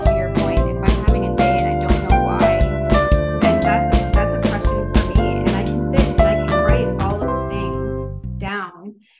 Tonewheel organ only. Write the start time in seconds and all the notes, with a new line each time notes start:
Already playing: C3 G3 E4 G4
1.07 G3 D4 F4 A4
1.13 B4
3.12 F3 A3 D4 C5
5.17 G3 D4 F4 B4